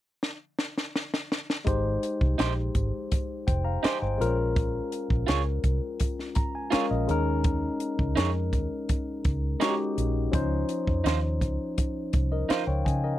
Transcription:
0.23 snare medium
0.59 snare medium
0.78 snare medium
0.96 snare medium
1.14 snare medium
1.32 snare medium
1.50 snare medium
1.64 1.96 G#1 medium
1.64 2.72 G#3 medium
1.64 2.73 D#4 medium
1.64 2.73 G4 medium
1.64 2.74 C5 medium
1.64 kick loud
1.64 closed hi-hat medium
2.03 closed hi-hat medium
2.21 2.36 C2 medium
2.21 kick medium
2.38 2.68 A#1 medium
2.38 2.52 D#4 medium
2.38 2.52 G4 medium
2.38 2.53 C5 medium
2.38 snare loud
2.38 closed hi-hat medium
2.75 2.90 G#1 medium
2.75 kick medium
2.75 closed hi-hat medium
3.12 kick medium
3.12 closed hi-hat loud
3.47 3.77 F1 medium
3.47 3.64 C5 soft
3.47 3.64 G5 medium
3.47 kick medium
3.47 closed hi-hat medium
3.64 3.82 F5 soft
3.64 3.82 A#5 medium
3.83 3.96 D#4 medium
3.83 3.97 G4 medium
3.83 3.97 C5 medium
3.83 4.01 D#5 medium
3.83 4.01 G#5 medium
3.83 muted fingered electric bass stroke soft
3.83 snare loud
3.83 closed hi-hat medium
4.02 4.17 G1 medium
4.02 4.37 C5 soft
4.02 4.36 G5 medium
4.18 4.79 A#1 medium
4.18 5.34 G#3 medium
4.18 4.26 C4 medium
4.18 5.36 F4 medium
4.18 5.36 A#4 medium
4.18 closed hi-hat medium
4.25 5.38 C#4 medium
4.56 kick loud
4.56 closed hi-hat medium
4.92 closed hi-hat medium
5.10 5.25 A#1 medium
5.10 kick medium
5.27 5.58 C#2 medium
5.27 5.41 F4 medium
5.27 5.41 G#4 medium
5.27 5.42 C#5 medium
5.27 snare medium
5.27 closed hi-hat medium
5.64 5.79 C2 medium
5.64 kick medium
5.64 closed hi-hat medium
6.00 kick medium
6.00 closed hi-hat medium
6.19 snare soft
6.35 6.53 A#5 medium
6.35 kick medium
6.35 closed hi-hat medium
6.55 6.72 G#5 medium
6.70 7.06 G#3 medium
6.70 7.07 C#4 medium
6.70 6.85 F4 medium
6.70 7.09 F4 medium
6.70 6.85 G#4 medium
6.70 7.10 A#4 medium
6.70 6.86 C#5 medium
6.70 6.89 F5 medium
6.70 muted fingered electric bass stroke soft
6.70 snare loud
6.70 closed hi-hat medium
6.91 7.06 A#1 medium
6.91 7.41 D#5 medium
7.07 7.68 D#2 medium
7.07 8.24 G#3 medium
7.07 8.24 C#4 medium
7.07 8.25 D#4 medium
7.07 8.25 A#4 medium
7.07 closed hi-hat medium
7.44 kick loud
7.44 closed hi-hat medium
7.80 closed hi-hat medium
7.99 8.14 C#2 medium
7.99 kick medium
8.15 8.53 F2 medium
8.15 8.30 D#4 medium
8.15 8.30 G#4 medium
8.15 8.30 C#5 medium
8.15 snare loud
8.15 closed hi-hat medium
8.53 8.68 D#2 medium
8.53 kick medium
8.53 closed hi-hat medium
8.89 kick medium
8.89 closed hi-hat medium
9.24 9.54 C#2 medium
9.24 kick medium
9.24 closed hi-hat medium
9.59 10.14 G#3 medium
9.59 10.14 C#4 medium
9.59 9.74 D#4 medium
9.59 10.15 D#4 medium
9.59 9.68 F#4 medium
9.59 9.74 G#4 medium
9.59 9.75 C#5 medium
9.59 snare medium
9.59 closed hi-hat medium
9.69 10.18 G4 medium
9.98 10.27 A#1 medium
9.98 closed hi-hat medium
10.31 10.63 C#2 medium
10.31 11.39 F3 medium
10.31 11.39 C#4 medium
10.31 11.40 D#4 medium
10.31 11.41 C5 medium
10.31 kick loud
10.31 closed hi-hat medium
10.69 closed hi-hat medium
10.87 11.02 F2 medium
10.87 kick medium
11.04 11.41 D#2 medium
11.04 11.18 D#4 medium
11.04 11.19 F4 medium
11.04 11.19 C5 medium
11.04 snare medium
11.04 closed hi-hat medium
11.41 11.56 C#2 medium
11.41 kick medium
11.41 closed hi-hat medium
11.78 kick medium
11.78 closed hi-hat medium
12.13 12.43 C2 medium
12.13 kick medium
12.13 closed hi-hat medium
12.32 12.49 A#4 soft
12.32 12.49 D#5 medium
12.49 12.63 D#4 medium
12.49 12.63 F4 medium
12.49 12.67 C5 soft
12.49 12.64 C5 medium
12.49 12.67 F5 medium
12.49 muted fingered electric bass stroke soft
12.49 snare loud
12.49 closed hi-hat medium
12.67 12.82 C#2 medium
12.67 12.85 C#5 medium
12.67 12.85 G5 medium
12.85 13.15 C#3 medium
12.85 13.03 D#5 soft
12.85 13.03 G#5 medium
12.85 kick medium
12.85 closed hi-hat medium
13.04 13.18 A#4 soft
13.04 13.18 D#5 medium

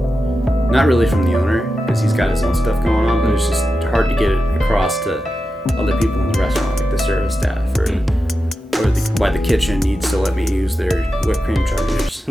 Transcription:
0.00 0.27 G1 loud
0.00 2.15 C3 medium
0.00 2.17 C3 medium
0.00 2.17 A3 medium
0.00 2.18 B3 medium
0.00 4.78 B3 medium
0.00 1.12 C5 medium
0.00 0.68 D5 medium
0.00 0.46 E5 medium
0.25 0.38 C2 loud
0.36 0.47 G1 loud
0.47 0.70 A1 loud
0.47 1.77 E5 loud
0.69 0.79 C2 loud
0.69 1.34 D5 medium
0.80 1.03 E2 loud
1.01 1.12 G1 loud
1.12 1.54 E2 loud
1.12 2.86 C5 medium
1.34 2.42 D5 medium
1.77 2.21 E5 medium
1.88 2.20 A2 loud
2.18 2.44 E1 loud
2.18 5.63 E3 medium
2.18 4.79 E3 medium
2.18 5.65 B3 medium
2.18 4.79 G#4 medium
2.18 3.51 E5 medium
2.24 5.66 G#4 medium
2.43 2.53 B1 loud
2.43 3.08 D5 medium
2.54 2.85 E1 loud
2.86 3.75 B1 loud
2.86 4.60 C5 medium
3.08 4.17 D5 loud
3.52 3.95 E5 medium
3.73 3.86 E2 loud
3.84 3.94 B1 loud
3.95 4.18 E1 loud
3.95 5.25 E5 loud
4.17 4.27 D1 loud
4.17 4.82 D5 medium
4.28 4.51 E1 loud
4.49 4.60 E2 loud
4.60 4.81 D1 loud
4.60 6.34 C5 medium
4.82 5.90 D5 medium
5.25 5.68 E5 medium
5.65 6.00 A1 loud
5.65 9.11 C3 medium
5.65 9.12 A3 medium
5.65 6.99 E5 loud
5.65 kick loud
5.65 closed hi-hat medium
5.71 9.14 B3 medium
5.91 6.55 D5 medium
6.01 6.25 A1 loud
6.01 kick loud
6.01 closed hi-hat medium
6.23 6.34 A2 loud
6.34 7.23 G1 loud
6.34 8.32 C5 medium
6.34 kick medium
6.34 closed hi-hat medium
6.56 8.40 D5 medium
6.56 snare loud
6.56 clap medium
6.56 closed hi-hat medium
6.78 closed hi-hat medium
6.99 8.72 E5 medium
6.99 closed hi-hat medium
7.21 7.33 C2 loud
7.32 7.42 G1 loud
7.43 7.66 A1 loud
7.43 kick loud
7.43 closed hi-hat medium
7.64 7.75 C2 loud
7.75 7.99 E2 loud
7.75 kick loud
7.75 closed hi-hat medium
7.86 closed hi-hat medium
7.97 8.07 G1 loud
8.08 8.50 E2 loud
8.08 kick medium
8.30 closed hi-hat medium
8.51 closed hi-hat medium
8.73 snare loud
8.73 clap medium
8.84 9.15 A2 loud
8.84 kick loud
8.95 open hi-hat medium
9.06 closed hi-hat medium
9.14 9.40 E1 loud
9.14 12.09 E3 medium
9.14 12.09 B3 medium
9.14 kick loud
9.14 closed hi-hat medium
9.20 12.09 G#4 medium
9.38 9.49 B1 loud
9.49 9.81 E1 loud
9.49 kick loud
9.49 closed hi-hat medium
9.82 10.70 B1 loud
9.82 kick medium
9.82 closed hi-hat medium
10.04 snare loud
10.04 clap medium
10.04 closed hi-hat medium
10.25 closed hi-hat medium
10.47 closed hi-hat medium
10.69 10.81 E2 loud
10.80 10.90 B1 loud
10.90 11.14 E1 loud
10.90 12.09 E5 loud
10.90 kick loud
10.90 closed hi-hat medium
11.12 11.23 D1 loud
11.12 11.77 D5 medium
11.23 11.46 E1 loud
11.23 kick loud
11.23 closed hi-hat medium
11.34 closed hi-hat medium
11.45 11.55 E2 loud
11.56 12.09 D1 loud
11.56 12.09 C5 medium
11.56 kick medium
11.78 12.09 D5 medium
11.78 snare medium
11.78 closed hi-hat medium
11.88 snare medium
11.99 snare medium
11.99 closed hi-hat medium

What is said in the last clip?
not really from the owner because he's got his own stuff going on, but it's just hard to get it across to other people in the restaurant, like the service staff or or the, why the kitchen needs to let me use their whipped cream chargers.